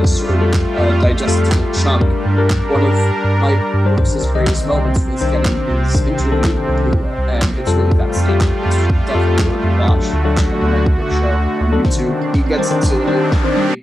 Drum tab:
CP |--x---x-|--x-----|--x---x-|--x---x-|
SD |--o---o-|--o-----|--o---o-|--o---o-|
BD |o-o-o-o-|o-o-----|o-o-o-o-|o-o-o-o-|

CP |--x---x-|--x-----|--------|
SD |--o---o-|--o-----|o-o-o-o-|
BD |o-o-o-o-|o-o-o---|o-o-o-o-|